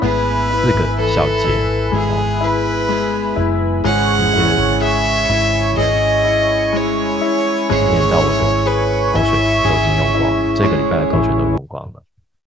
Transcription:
<<
  \new Staff \with { instrumentName = "Analog synth pad" } { \time 4/4 \key cis \minor \tempo 4 = 62 << { <b' e'' b''>1 | <e' cis'' cis'''>1~ | <e' cis'' cis'''>1 | } \\ { gis''1~ | gis''1~ | gis''1 | } >> }
  \new Staff \with { instrumentName = "Violin" } { \time 4/4 \key cis \minor b'4 a'4 gis'8 b'4 r8 | fis''4 e''4 dis''4 cis''4 | cis''4 b'8 e''4. r4 | }
  \new Staff \with { instrumentName = "Grand piano" } { \time 4/4 \key cis \minor b8 e'8 e8 e'8 gis8 e'8 gis8 e'8 | gis8 e'8 gis'8 e'8 gis'8 e'8 gis8 e'8 | gis8 e'8 gis'8 e'8 gis'8 e'8 gis8 e'8 | }
  \new Staff \with { instrumentName = "Steel-string acoustic guitar" } { \time 4/4 \key cis \minor <gis b e' gis'>8 <b e'>4. <gis b e' gis'>4 <gis b e' gis'>4 | <gis, cis gis cis' e' gis'>2 <gis cis' e' gis'>4 <gis cis' e' gis'>4 | <gis, cis gis cis' e' gis'>8 <gis cis' e' gis'>4. <gis cis' e' gis'>4 <gis cis' e' gis'>4 | }
  \new Staff \with { instrumentName = "Fingered electric bass" } { \clef bass \time 4/4 \key cis \minor gis,,8. gis,,8. gis,,8 gis,,4. fis,,8 | gis,,8. gis,,8. gis,,8 gis,,4. r8 | gis,,8. gis,,8. gis,,8 gis,,4. a,,8 | }
>>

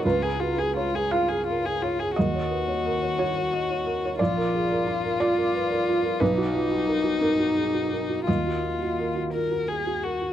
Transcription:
<<
  \new Staff \with { instrumentName = "Felt piano" } { \time 6/8 \key ees \minor \tempo 4. = 59 << { ces''4. f''4. | ees''4. des''4. | d''4. d''4. | b'4. ais'4. |
ees''4. r4. | } \\ { des,16 aes'16 ges'16 aes'16 des''16 aes'16 f'16 aes'16 bes'16 aes'16 des''16 aes'16 | ees,16 des''16 ces''16 des''16 bes'16 des''16 ges'16 des''16 ees''16 des''16 bes'16 des''16 | bes,,16 bes'16 aes'16 bes'16 f'16 bes'16 f'16 bes'16 ces''16 bes'16 f'16 bes'16 | b,,16 fis'16 f'16 fis'16 ais'16 fis'16 dis'16 fis'16 aes'16 fis'16 ais'16 fis'16 |
ees,16 ges'16 f'16 ges'16 bes'16 ges'16 f'16 ges'16 aes'16 ges'16 bes'16 ges'16 | } >> }
  \new Staff \with { instrumentName = "Violin" } { \time 6/8 \key ees \minor f'16 aes'16 f'16 aes'16 f'16 aes'16 f'16 aes'16 f'16 aes'16 f'16 aes'16 | ges'2. | f'2. | dis'2. |
f'4. bes'8 aes'8 ges'8 | }
>>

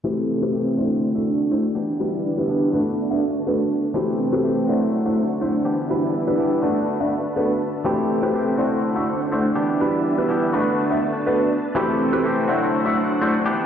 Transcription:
<<
  \new Staff \with { instrumentName = "String machine" } { \time 4/4 \key a \dorian \tempo 4 = 123 << { <c' a' g''>4. <d' fis''>2 <b' e''>8~ | <b' e''>4. <b' a''>2~ <b' a''>8 | <c' a' g''>4. <d' c'' fis''>2 <b' e''>8~ | <b' e''>4. <b' a''>2~ <b' a''>8 |
<c' a' g''>4. <d' c'' fis''>2 <b' e''>8~ | <b' e''>4. <d' a''>2~ <d' a''>8 | <c' a' g''>4. <d' c'' fis''>2 <b' e''>8 | } \\ { r2. r8 d'8~ | d'1 | r1 | r1 |
r1 | r1 | r1 | } >> }
  \new Staff \with { instrumentName = "Grand piano" } { \time 4/4 \key a \dorian <a c' e' g' b'>8. <a c' e' g' b'>8. <a d' e' fis' c''>8. <a d' e' fis' e''>16 r8 <a d' e' fis' c''>16 r8. | <g d' e' b'>8. <g d' e' b'>8. <a b d' fis' b'>8. <a b d' fis' e''>16 r8 <a b d' fis' b'>16 r8. | <a c' e' g' b'>8. <a c' e' g' b'>8. <a d' e' fis' c''>8. <a d' e' fis' e''>16 r8 <a d' e' fis' c''>16 r8. | <g d' e' b'>8. <g d' e' b'>8. <a b d' fis' b'>8. <a b d' fis' e''>16 r8 <a b d' fis' b'>16 r8. |
<a c' e' g' b'>8. <a c' e' g' b'>8. <a d' e' fis' c''>8. <a d' e' fis' e''>16 r8 <a d' e' fis' c''>16 r8. | <g d' e' b'>8. <g d' e' b'>8. <a b d' fis' b'>8. <a b d' fis' e''>16 r8 <a b d' fis' b'>16 r8. | <a c' e' g' b'>8. <a c' e' g' b'>8. <a d' e' fis' c''>8. <a d' e' fis' e''>16 r8 <a d' e' fis' c''>16 r8. | }
  \new Staff \with { instrumentName = "Clean electric guitar" } { \time 4/4 \key a \dorian <e a c' g'>4 <e a c' g'>8 <a c' fis'>2 <e b d' g'>8~ | <e b d' g'>4 <e b d' g'>8 <a d' fis'>2~ <a d' fis'>8 | <e a c' g'>4 <e a c' g'>8 <fis a c' fis'>2 <e b d' g'>8~ | <e b d' g'>4 <e b d' g'>8 <a d' fis'>2~ <a d' fis'>8 |
<e a c' g'>4 <e a c' g'>8 <a c' fis'>2 <e b d' g'>8~ | <e b d' g'>4 <e b d' g'>8 <a d' fis'>2~ <a d' fis'>8 | <e a c' g'>4 <e a c' g'>8 <fis a c' fis'>2 <e b d' g'>8 | }
>>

